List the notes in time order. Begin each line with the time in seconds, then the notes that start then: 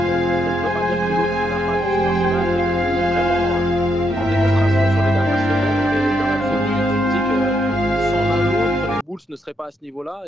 Already playing: F1 F2 F4 C5 F5 G#5
0.09 C4 G#4 C5 F5
0.64 F1 F2 G#3 G#4 C5 G#5
0.68 G#4
1.23 C4 G#4 C5 F5
1.80 F1 F2 G#3 G4 G#4 C5 G5 G#5
2.38 C4 F4 G#4 C5 F5
2.98 F1 F2 G#3 G#4 C5 G#5
3.54 C4 G#4 C5 F5
4.11 G1 G2 A#3 E4 A#4 C5 E5 G5
4.68 C4 G4 C5 E5
5.24 G1 G2 A#3 D4 A#4 D5 E5 G5
5.82 C4 G4 C5 E5
6.40 G#1 G#2 G#3 C4 G#4 C5 F5
7.05 C4 F4 C5 G#5
7.70 G#1 G#2 G#3 F4 G#4 F5
8.31 C4 F4 C5 G#5
8.88 F1 F2 G#3 G#4 A#4 D5 F5 G#5